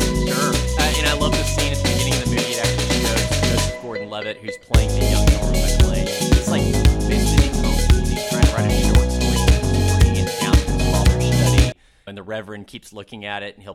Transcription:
Already playing: B4 B5
0.00 D#3 F#3 G#3 B3 F#4, snare, closed hi-hat, shaker
0.15 G#1, shaker
0.26 B4 C#5, open hi-hat
0.41 D#3 F#3 G#3 B3 F#4 B4, closed hi-hat, shaker
0.53 B1 B4, snare, closed hi-hat, shaker
0.67 shaker
0.79 D#3 F#3 A#3 B3 F#4 B4, snare, open hi-hat
0.94 B5, closed hi-hat, shaker
1.05 D#5, snare, closed hi-hat, shaker
1.20 F#1 D#3 F#3 A#3 B3 F#4, shaker
1.32 D#5, snare, open hi-hat
1.47 D#5, closed hi-hat, shaker
1.58 B4 C#5, snare, closed hi-hat, shaker
1.74 shaker
1.84 D#3 F#3 A#3 B3 F#4 B4, snare, open hi-hat
1.99 B1 B4 B5, closed hi-hat, shaker
2.11 D#5, snare, closed hi-hat, shaker
2.26 B1 D#3 F#3 A#3 B3 F#4, shaker
2.37 B4 D#5, snare, open hi-hat
2.52 D#5, closed hi-hat, shaker
2.63 B1 B4, snare, closed hi-hat, shaker
2.78 snare, shaker
2.90 D#3 F#3 A#3 B3 F#4 B4, snare, open hi-hat
3.04 B5, snare, closed hi-hat, shaker
3.16 B4 D#5, snare, closed hi-hat, shaker
3.30 F#1, snare, shaker
3.43 D#3 F#3 A#3 B3 F#4 B4, snare, open hi-hat
3.57 B5, snare, closed hi-hat, shaker
3.69 B4
3.95 B4
4.22 B4
4.48 B4
4.74 G#1 G#4 B4 G#5, kick, closed hi-hat, shaker
4.89 shaker
5.01 D#3 F#3 G#3 B3 F#4 G#4 D#5, open hi-hat
5.15 G#5, closed hi-hat, shaker
5.27 C#5, kick, snare, closed hi-hat, shaker
5.41 D#1 D#3 F#3 G#3 B3 F#4, shaker
5.54 C#5, open hi-hat
5.68 B4, closed hi-hat, shaker
5.79 D#3 F#3 G#3 B3 F#4 C#5, kick, closed hi-hat, shaker
5.94 shaker
6.06 G#4 B4, open hi-hat
6.20 D#3 F#3 G#3 B3 F#4 G#5, closed hi-hat, shaker
6.32 F#4, kick, snare, closed hi-hat, shaker
6.46 G#2 D#3 F#3 G#3 B3 F#4, shaker
6.58 F#1 G#4 C#5, open hi-hat
6.73 G#1 B4, closed hi-hat, shaker
6.85 G#1 G#4, kick, closed hi-hat, shaker
7.00 shaker
7.11 D#3 F#3 G#3 B3 F#4 G#4, open hi-hat
7.26 G#5, closed hi-hat, shaker
7.37 C#5, kick, snare, closed hi-hat, shaker
7.52 D#1 D#3 F#3 G#3 B3 F#4, shaker
7.64 C#5, open hi-hat
7.79 B4, closed hi-hat, shaker
7.90 D#3 F#3 G#3 B3 F#4, kick, closed hi-hat, shaker
8.05 shaker
8.16 G#4 D#5, open hi-hat
8.31 D#3 F#3 G#3 B3 F#4 G#5, closed hi-hat, shaker
8.43 F#4, kick, snare, closed hi-hat, shaker
8.58 G#2 D#3 F#3 G#3 B3 F#4, shaker
8.69 F#1 B4 C#5, open hi-hat
8.83 G#1 B4, closed hi-hat, shaker
8.95 B1 B4, kick, closed hi-hat, shaker
9.10 shaker
9.21 D#3 F#3 A#3 B3 F#4 A#4 B4, open hi-hat
9.36 B5, closed hi-hat, shaker
9.47 G#4 D#5, kick, snare, closed hi-hat, shaker
9.63 F#1 D#3 F#3 A#3 B3 F#4, shaker
9.74 D#5, open hi-hat
9.88 D#5, closed hi-hat, shaker
10.00 D#3 F#3 A#3 B3 F#4 A#4, kick, closed hi-hat, shaker
10.15 shaker
10.27 B4, open hi-hat
10.41 D#3 F#3 A#3 B3 F#4 B5, closed hi-hat, shaker
10.53 A#4, kick, snare, closed hi-hat, shaker
10.68 F#1 D#3 F#3 B3 F#4, shaker
10.79 F#1 D#5, open hi-hat
10.94 B1 D#5, closed hi-hat, shaker
11.05 B1 B4, kick, closed hi-hat, shaker
11.20 shaker
11.32 D#3 F#3 A#3 B3 F#4 B4, open hi-hat
11.46 B5, closed hi-hat, shaker
11.57 D#5, kick, snare, closed hi-hat, shaker

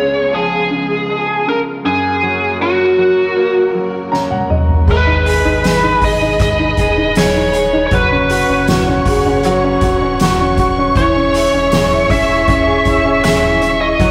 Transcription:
Already playing: C#2 C#3 G#3 B3 F4 G#4 C#5
0.33 F3 G#4
0.70 C#3
1.09 G#3
1.47 C#3 A#4
1.84 F#2 F#3 A#3 F#4 G#4 A#4
2.23 F#3
2.60 C#4 F#4
2.98 F#3
3.36 A#3
3.74 F#3
4.12 C#4 A#5, snare
4.31 F#5, high tom
4.50 F#3 D#5, mid tom
4.69 floor tom
4.87 G#1 G#3 G#4 B4 D#5 B5, kick, crash, tambourine
5.07 D#4
5.25 G#4, hi-hat pedal, open hi-hat, tambourine
5.45 G#1 D#4
5.64 G#4, snare, hi-hat pedal, open hi-hat, tambourine
5.83 D#4
6.01 G#1 G#4 D#5, kick, hi-hat pedal, open hi-hat, tambourine
6.21 D#4
6.39 G#3 D#5, kick, hi-hat pedal, open hi-hat, tambourine
6.59 D#4
6.77 D#1 G#4, kick, hi-hat pedal, open hi-hat, tambourine
6.97 D#4
7.15 G#4 C#5, snare, hi-hat pedal, open hi-hat, tambourine
7.35 D#4
7.53 G#4, hi-hat pedal, open hi-hat, tambourine
7.73 D#4
7.87 C#5
7.91 F#1 F#3 B4 C#5 F#5 C#6, kick, hi-hat pedal, open hi-hat
8.12 C#4
8.29 F#4, hi-hat pedal, open hi-hat, tambourine
8.49 F#1 C#4
8.67 F#4, snare, hi-hat pedal, open hi-hat, tambourine
8.88 C#4
9.05 F#1 F#4 G#4, kick, hi-hat pedal, open hi-hat, tambourine
9.26 C#4
9.43 F#3 F#4, hi-hat pedal, open hi-hat, tambourine
9.64 C#4
9.81 D#1 F#4, kick, hi-hat pedal, open hi-hat, tambourine
10.02 C#4
10.19 F#4, snare, hi-hat pedal, open hi-hat, tambourine
10.41 C#4
10.57 F#4, kick, hi-hat pedal, open hi-hat, tambourine
10.78 C#4
10.96 E1 E3 G#4 C#5 E5, kick, hi-hat pedal, open hi-hat, tambourine
11.16 C#4
11.34 E4, hi-hat pedal, open hi-hat, tambourine
11.53 E1 C#4
11.72 G#4, snare, hi-hat pedal, open hi-hat, tambourine
11.92 E4
12.10 E1 C#4 E5, kick, hi-hat pedal, open hi-hat, tambourine
12.30 E4
12.48 C#4, kick, hi-hat pedal, open hi-hat, tambourine
12.67 G#4
12.85 D#1 E4, kick, hi-hat pedal, open hi-hat, tambourine
13.05 C#4
13.23 G#4 E5, snare, hi-hat pedal, open hi-hat, tambourine
13.42 E4
13.61 C#4, hi-hat pedal, open hi-hat, tambourine
13.81 E4 D#5
13.99 F#1 F#3 A#4 C#5 F#5, kick, hi-hat pedal, open hi-hat, tambourine

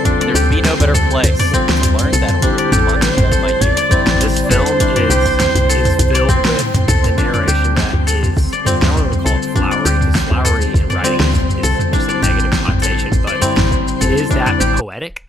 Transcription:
Already playing: D3 G3 C4 F4 G4 A4 C5 D5
0.03 D3 G3 C4 D4 F4, kick, closed hi-hat, mid tom, shaker
0.21 D5, closed hi-hat
0.34 D2 G4, shaker
0.51 kick, mid tom, shaker
0.65 snare, closed hi-hat, shaker
0.80 D2, closed hi-hat, udu, shaker
0.94 A4, mid tom, shaker
1.11 shaker
1.23 D2, closed hi-hat, udu, shaker
1.40 D5, closed hi-hat, mid tom, shaker
1.51 D3 G3 C4, kick, shaker
1.56 F4
1.69 D2, snare, closed hi-hat, shaker
1.83 closed hi-hat, mid tom, shaker
1.99 closed hi-hat, udu, shaker
2.13 C2 A4, shaker
2.29 closed hi-hat, mid tom, shaker
2.41 D3 G3 C4 D4 E4 G4, kick, closed hi-hat, shaker
2.58 D5, closed hi-hat
2.72 A1 G4 A4, mid tom, shaker
2.89 shaker
2.95 D5
3.02 C5, snare, closed hi-hat, shaker
3.17 A1, closed hi-hat, mid tom, udu, shaker
3.31 A4, kick, shaker
3.48 shaker
3.61 A1 D5, closed hi-hat, mid tom, shaker
3.77 D5, closed hi-hat, shaker
3.89 D3 G3 C4 E4, kick, udu, shaker
4.07 A1, snare, closed hi-hat, mid tom, udu, shaker
4.21 closed hi-hat, shaker
4.36 closed hi-hat, shaker
4.44 D5
4.50 G1 A4 B4, mid tom, shaker
4.61 C5
4.66 closed hi-hat, shaker
4.78 D3 G3 C4 D4, kick, closed hi-hat, shaker
4.82 E4
4.96 D5, closed hi-hat, mid tom
5.10 C2 G4, shaker
5.26 kick, closed hi-hat, shaker
5.40 snare, closed hi-hat, mid tom, shaker
5.55 C2, closed hi-hat, udu, shaker
5.69 A4, shaker
5.85 closed hi-hat, mid tom, shaker
5.99 C2, closed hi-hat, udu, shaker
6.15 D5, closed hi-hat, shaker
6.29 C4, kick, mid tom, high tom, shaker
6.44 A#1, snare, closed hi-hat, high tom, shaker
6.59 closed hi-hat, mid tom, shaker
6.74 closed hi-hat, mid tom, udu, shaker
6.88 C2 A4, mid tom, shaker
7.04 closed hi-hat, mid tom, shaker
7.16 D3 G3 C4 D4 C5, kick, shaker
7.20 F4
7.34 D5, mid tom, shaker
7.47 D2 G4, shaker
7.64 shaker
7.77 kick, snare, mid tom, shaker
7.93 D2, udu
8.07 A4, shaker
8.23 mid tom, shaker
8.37 D2, kick, shaker
8.53 D5, shaker
8.65 D3 G3 C4 F4, mid tom, udu, shaker
8.82 D2, snare, udu, shaker
8.96 kick, shaker
9.12 mid tom, shaker
9.26 C2 A4, shaker
9.43 shaker
9.54 D3 G3 C4 D4, kick, mid tom, shaker
9.58 F4
9.71 D5, shaker
9.85 D2 G4, shaker
10.01 mid tom, shaker
10.15 kick, snare, shaker
10.31 D2, udu
10.45 A4, mid tom, shaker
10.61 shaker
10.74 D2, kick, udu, shaker
10.90 D5, mid tom, shaker
11.02 D3 G3 C4, shaker
11.06 F4
11.20 D2, snare, shaker
11.34 kick, mid tom, shaker
11.50 udu, shaker
11.63 C2 A4, shaker
11.79 mid tom, shaker
11.91 D3 G3 C4 D4 E4, kick, shaker
12.09 D5, shaker
12.22 A1 G4, mid tom, shaker
12.40 shaker
12.52 kick, snare, shaker
12.68 A1, mid tom, udu
12.82 A4, shaker
12.99 shaker
13.12 A1, kick, mid tom, shaker
13.27 D5, shaker
13.40 D3 G3 C4, udu, shaker
13.44 E4
13.57 A1, snare, mid tom, udu, shaker
13.71 kick, shaker
13.88 shaker
14.01 G1 A4, mid tom, shaker
14.17 shaker
14.29 D3 G3 C4 D4, kick, shaker
14.33 E4
14.46 D5, mid tom, shaker
14.60 A1 G4, shaker
14.77 shaker

